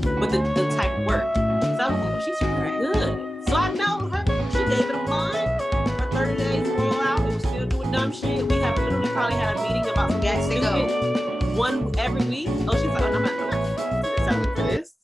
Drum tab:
CC |----------------|--x-------x-----|x---------------|----------------|
HH |x-x-x-x-x-x-x-o-|----------------|--xx-xxxxxxx-xxx|xxxx-xxxx-xx-xxx|
SD |---oo-------o---|--o---o---o-o---|--o-o-------o---|---oo--o----o--o|
T1 |----------------|-------------o--|----------------|----------------|
T2 |----------------|--------------o-|----------------|----------------|
FT |----------------|---------------o|----------------|----------------|
BD |o-----o-o-o-----|--o---o---o-----|o-o--------o-o--|------o-o-o-----|

CC |----------------|----------------|----------------|
HH |xxxx-xxxxxxx--xx|xxxx--oxx-xx--ox|x-xx-xxxxxxx--xx|
SD |----o-------o--o|--ooo--o----o--o|--ooo--o----o--o|
T1 |----------------|----------------|----------------|
T2 |----------------|----------------|----------------|
FT |----------------|----------------|----------------|
BD |o-o--------o-o--|------o---o-----|o-o--------o-o--|